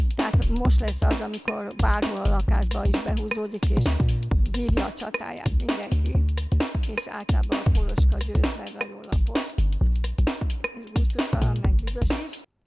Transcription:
0.11 closed hi-hat
0.19 snare
0.33 808-style bass F2, kick, closed hi-hat
0.42 808-style bass D1, open hi-hat
0.56 closed hi-hat
0.65 808-style bass C2, kick
0.79 closed hi-hat
0.88 cross-stick, open hi-hat
1.02 808-style bass C2, kick, closed hi-hat
1.11 snare
1.34 open hi-hat
1.48 cross-stick, closed hi-hat, claves
1.71 closed hi-hat
1.79 808-style bass G1, kick, open hi-hat
1.94 closed hi-hat
2.02 snare
2.17 closed hi-hat
2.25 808-style bass G1, open hi-hat
2.40 closed hi-hat
2.48 808-style bass A#1
2.62 closed hi-hat
2.71 cross-stick, open hi-hat
2.85 808-style bass A#1, closed hi-hat
2.94 snare
3.08 kick, closed hi-hat
3.17 open hi-hat
3.31 cross-stick, closed hi-hat, claves
3.54 closed hi-hat
3.63 kick, open hi-hat
3.77 808-style bass A#2, closed hi-hat
3.86 808-style bass D2, snare
4.00 808-style bass A#2, kick, closed hi-hat
4.09 open hi-hat
4.23 closed hi-hat
4.31 808-style bass G1, kick
4.46 closed hi-hat
4.54 cross-stick, open hi-hat
4.69 808-style bass G1, kick, closed hi-hat
4.77 snare
5.00 open hi-hat
5.14 cross-stick, closed hi-hat, claves
5.37 closed hi-hat
5.46 808-style bass D2, kick, open hi-hat
5.60 closed hi-hat
5.69 snare
5.83 closed hi-hat
5.92 808-style bass D2, open hi-hat
6.06 closed hi-hat
6.15 808-style bass D2
6.29 closed hi-hat
6.38 cross-stick, open hi-hat
6.52 808-style bass D2, closed hi-hat
6.60 snare
6.75 kick
6.83 open hi-hat
6.98 cross-stick, closed hi-hat, claves
7.20 closed hi-hat
7.29 kick, open hi-hat
7.43 closed hi-hat
7.52 snare
7.66 808-style bass F2, kick, closed hi-hat
7.75 808-style bass D1, open hi-hat
7.89 closed hi-hat
7.98 808-style bass C2, kick
8.12 closed hi-hat
8.21 cross-stick, open hi-hat
8.35 808-style bass C2, kick, closed hi-hat
8.44 snare
8.67 open hi-hat
8.81 cross-stick, closed hi-hat, claves
9.04 closed hi-hat
9.12 808-style bass G1, kick, open hi-hat
9.27 closed hi-hat
9.35 snare
9.50 closed hi-hat
9.58 808-style bass G1, open hi-hat
9.73 closed hi-hat
9.81 808-style bass A#1
9.96 closed hi-hat
10.04 cross-stick, open hi-hat
10.18 808-style bass A#1, closed hi-hat
10.27 snare
10.41 kick
10.50 open hi-hat
10.64 cross-stick, closed hi-hat, claves
10.87 closed hi-hat
10.96 kick, open hi-hat
11.10 closed hi-hat
11.19 snare
11.33 808-style bass D2, kick, closed hi-hat
11.42 808-style bass A#2, open hi-hat
11.56 closed hi-hat
11.64 808-style bass G1, kick
11.79 closed hi-hat
11.87 cross-stick, open hi-hat
12.02 808-style bass G1, kick, closed hi-hat
12.10 snare
12.33 open hi-hat

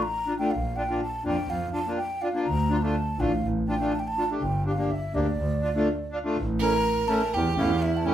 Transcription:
0.03 flute A#5
0.26 accordion D4 F4
0.39 accordion A3 D4 F4, flute G5
0.51 double bass A#1, flute F5
0.76 accordion D4 F4, flute G5
0.89 accordion A#3 D4 F4
1.02 flute A5
1.24 double bass F2, accordion A#3 D4 F4, flute G5
1.49 double bass F2, flute F5
1.73 accordion D4 F4, flute A5
1.87 accordion A#3 D4 F4
1.97 flute G5
2.22 accordion D4 F4, flute F5
2.34 accordion A#3 D4 F4
2.45 double bass D2, flute A#5
2.70 accordion D4 F4
2.76 flute A#5
2.82 accordion A3 D4 F4, flute A5
3.18 double bass A1, accordion A3 D4 F4, flute F5
3.44 double bass A1
3.68 accordion D4 F4, flute G5
3.79 accordion A3 D4 F4
3.92 flute A5
3.99 flute G5
4.08 flute A5
4.17 accordion D4 F4
4.30 accordion A3 D4 G4
4.41 double bass G1, flute G5
4.66 accordion D4 G4, flute F5
4.78 accordion A#3 D4 G4
4.91 flute E5
5.14 double bass D2, accordion A#3 D4 G4, flute D5
5.39 double bass D2
5.62 accordion D4 F4
5.75 accordion A3 D4 F4
6.12 accordion D4 F4
6.24 accordion A3 D4 F4
6.37 double bass A1
6.59 accordion A3 C#4 E4, violin A#4, flute A#5
7.07 accordion A3 C#4 E4, flute A5
7.34 double bass E2, violin G4, flute G5
7.57 double bass E2, accordion A3 C#4 E4, flute F5
7.82 violin E4, flute E5
7.97 flute A5
8.05 accordion A3 C#4 E4, violin G4, flute G5

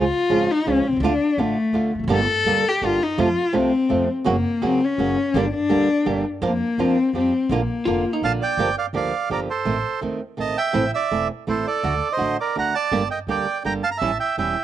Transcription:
Already playing: cello F4
0.29 upright bass G#1, nylon-string guitar C#3 F3 G#3 C#4 F4
0.51 cello D#4
0.66 upright bass C#2, nylon-string guitar C#3 F3 G#3 C#4 F4, cello C#4
0.87 upright bass B1, cello C4
0.93 upright bass C2 C#2
1.00 upright bass D2, nylon-string guitar D3 A3 D4
1.04 cello D4, nylon-string guitar F4
1.37 upright bass A1, nylon-string guitar D3 A3 D4 F4, cello A3
1.73 upright bass D2, nylon-string guitar D3 A3 D4 F4
1.95 upright bass E1
1.99 upright bass F1
2.04 upright bass F#1 G1
2.09 nylon-string guitar D3 G3 A#3 D4 G4
2.13 cello A4
2.44 upright bass D2, nylon-string guitar D3 G3 A#3 D4 G4
2.68 cello G4
2.82 upright bass G1, nylon-string guitar D3 G3 A#3 D4 G4, cello F4
3.03 cello D#4
3.18 upright bass F2, nylon-string guitar C3 F3 A3 C4 F4, cello F4
3.53 upright bass C2, nylon-string guitar C3 F3 A3 C4 F4, cello C4
3.89 upright bass F2, nylon-string guitar C3 F3 A3 C4 F4
4.24 upright bass F#1, nylon-string guitar C#3 F#3 A#3 C#4 F#4
4.30 cello A#3
4.62 upright bass C#2, nylon-string guitar C#3 F#3 A#3 C#4 F#4
4.66 cello C4
4.84 cello C#4
4.98 upright bass F#1, nylon-string guitar C#3 F#3 A#3 C#4 F#4
5.34 upright bass G1, nylon-string guitar D3 G3 A#3 D4 G4, cello D4
5.54 cello D4
5.69 upright bass D2, nylon-string guitar D3 G3 A#3 D4 G4
6.05 upright bass G1, nylon-string guitar D3 G3 A#3 D4 G4
6.42 upright bass F2, nylon-string guitar F3 A#3 D4 F4, cello A#3
6.78 upright bass F2, nylon-string guitar F3 A#3 D4 F4, cello C4
7.13 upright bass F2, nylon-string guitar F3 G3 C4 G4, cello C4
7.49 upright bass A#1, nylon-string guitar D3 A#3 D4 F4, cello A#3
7.87 upright bass F1, nylon-string guitar D3 A#3 D4 F4
8.13 hollow-body jazz guitar D#4
8.22 upright bass A#1, nylon-string guitar D3 A#3 D4 F4, bandoneon F5 A5
8.42 bandoneon D5 G5
8.57 upright bass G1, nylon-string guitar D3 F3 A#3 D4 G4
8.78 bandoneon D5 F5
8.93 upright bass D2, nylon-string guitar D3 F3 A#3 D4 G4, bandoneon D5 F5
9.30 upright bass G1, nylon-string guitar D3 F3 A#3 D4 G4, bandoneon A#4 D5
9.50 bandoneon A4 C5
9.65 upright bass A1, nylon-string guitar D#3 A3 C4
10.01 upright bass D#2, nylon-string guitar D#3 A3 C4
10.37 upright bass A1, nylon-string guitar D#3 A3 C4, bandoneon D#5 A5
10.57 bandoneon E5 G5
10.73 upright bass A1, nylon-string guitar E3 A3 C4 E4
10.94 bandoneon D5 E5
11.11 upright bass E1, nylon-string guitar E3 A3 C4 E4
11.47 upright bass A1, nylon-string guitar E3 A3 C4 E4, bandoneon A4 C5
11.67 bandoneon A4 D5
11.83 upright bass D2, nylon-string guitar D3 A3 D4 F#4
12.12 bandoneon C5 D#5
12.17 upright bass A1, nylon-string guitar D3 A3 D4 F#4
12.40 bandoneon A#4 D5
12.56 upright bass D2, nylon-string guitar D3 A3 D4 F#4, bandoneon F#5 A#5
12.75 bandoneon D5 A5
12.92 upright bass G1, nylon-string guitar D3 G3 A#3 D4 G4
13.11 bandoneon D#5 G5
13.27 upright bass D2, nylon-string guitar D3 G3 A#3 D4 G4, bandoneon D5 G5
13.64 upright bass G1, nylon-string guitar D3 G3 A#3 D4 G4, bandoneon G5 A#5
13.83 bandoneon F5 A5
13.91 bandoneon A#5
13.97 bandoneon E5 A5
14.01 upright bass A1, nylon-string guitar E3 G3 C#4 E4
14.20 bandoneon E5 G5
14.38 upright bass E1, nylon-string guitar E3 G3 C#4 E4, bandoneon E5 G5

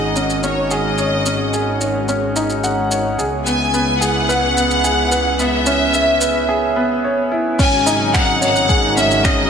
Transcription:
Already playing: double bass section G#1, analog synth pad D#3 G#3 C#4 F#4, felt piano C#4 D#4 G#4 C#5 F#5, violin section D#5
0.16 felt piano C#4, shaker
0.30 shaker
0.43 felt piano C#4, violin section C#5, shaker
0.71 felt piano G#4, violin section D#5, shaker
0.98 felt piano C#5, shaker
1.26 felt piano C#4, shaker
1.53 felt piano G#4, shaker
1.81 felt piano C#5, shaker
2.08 felt piano C#4, shaker
2.36 felt piano D#4, shaker
2.50 shaker
2.64 felt piano F#5, shaker
2.91 felt piano C#5, shaker
3.18 double bass section C#2, analog synth pad C#3 B3 E4, felt piano G#4, shaker
3.46 felt piano B3, violin section G#5, shaker
3.74 felt piano B3, shaker
4.01 felt piano G#4, violin section F#5, shaker
4.29 felt piano B4, shaker
4.57 felt piano B3, shaker
4.71 shaker
4.84 felt piano G#4, shaker
5.12 felt piano B4, shaker
5.39 felt piano B3, violin section E5, shaker
5.66 felt piano C#4, shaker
5.94 felt piano E5, shaker
6.21 felt piano B4, shaker
6.49 felt piano G#4
6.76 felt piano B3
7.04 felt piano C#5
7.32 felt piano E4
7.59 double bass section G#1, analog synth pad C#3 F#3 G#3 D#4, felt piano C#4, violin section G#5, kick, crash, shaker
7.86 felt piano D#4, shaker
8.14 felt piano F#5, violin section F#5, finger snap, kick, shaker
8.41 felt piano C#5, violin section F#5, shaker
8.56 shaker
8.69 felt piano G#4, kick, shaker
8.97 felt piano C#4, violin section E5, shaker
9.11 shaker
9.24 felt piano C#4, violin section D#5, finger snap, kick, shaker

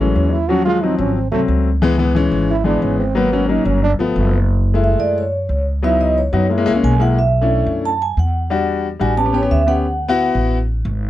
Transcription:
Already playing: upright bass A1
0.00 grand piano E3 F#3 G#3 C#4, trombone A3
0.16 upright bass D#2, trombone C#4
0.32 trombone E4
0.49 grand piano F3 F#3 C#4, trombone F#4
0.65 grand piano F3 F#3 G#3, trombone F4
0.82 grand piano F3 F#3 C4, trombone D#4
0.99 upright bass G#1, trombone C#4
1.15 trombone C4
1.31 upright bass C2, grand piano F#3 A3 C4, trombone A3
1.48 upright bass C#2
1.82 grand piano E3 G#3 B3
1.98 grand piano E3 G#3 B3
2.15 grand piano E3 G#3 C#4
2.32 upright bass G#1
2.51 trombone E4
2.64 grand piano E3 G#3 B3, trombone D4
2.82 upright bass G#1, trombone C#4
2.99 trombone C4
3.15 grand piano F#3 A#3 B3, trombone B3
3.32 grand piano F#3 A#3 C#4
3.49 grand piano F#3 A#3 C#4, trombone D#4
3.65 upright bass G1, trombone C#4
3.83 trombone D4
3.99 upright bass G1, grand piano F3 A3 B3
4.16 upright bass F#1
4.74 grand piano G#3 A3 E4
4.84 vibraphone E5
4.99 upright bass F#2, vibraphone D5
5.18 vibraphone C#5
5.49 upright bass C#2
5.83 grand piano F#3 B3 D#4 E4, vibraphone E5
6.01 vibraphone D#5
6.18 vibraphone C#5
6.33 upright bass F#2, grand piano F#3 B3 D#4 F#4
6.49 grand piano G#3 A#3 E4
6.58 grand piano G#3 A#3 E4
6.66 upright bass C#2, grand piano G#3 A#3 E4
6.74 grand piano G#3 A#3 C#4
6.83 upright bass B1, vibraphone G#5
6.99 grand piano G#3 A#3 E4, vibraphone F#5
7.19 vibraphone E5
7.41 grand piano A3 C#4 D4 E4
7.66 upright bass F#2
7.85 vibraphone A5
8.02 vibraphone G#5
8.17 upright bass E2, vibraphone F#5
8.50 grand piano G3 D4 F#4
8.99 upright bass A1, grand piano G3 D4 F#4, vibraphone G#5
9.17 grand piano B3 C#4 G4, vibraphone A5
9.25 grand piano B3 C#4 G4
9.33 grand piano B3 C#4 G4, vibraphone C#5
9.42 grand piano B3 C#4 G4
9.51 upright bass D2, vibraphone E5
9.66 grand piano B3 C#4 G4, vibraphone F#5
10.08 grand piano B3 E4 F#4
10.35 upright bass A1
10.85 upright bass G#1

